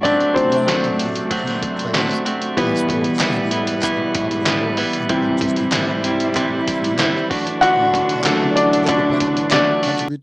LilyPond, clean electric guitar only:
\new Staff \with { instrumentName = "Clean electric guitar" } { \time 4/4 \key e \minor \tempo 4 = 95 <fis a c' fis'>4 <fis a c' fis'>4 <fis a c' fis'>4 <fis a c' fis'>8 <a c' fis'>8 | <e, b, e g b e'>4 <e g b e'>8 <e g b e'>8 <e, b, e g b e'>4 <e g b e'>8 <e g b e'>8 | <c e g c' e'>4 <e g c' e'>8 <g c' e'>8 <c e g c' e'>4 <e g c' e'>8 <a d' fis'>8 | <d e a d' fis'>4 <e a d' fis'>4 <d e a d' fis'>4 <e a d' fis'>8 <a d' fis'>8 | }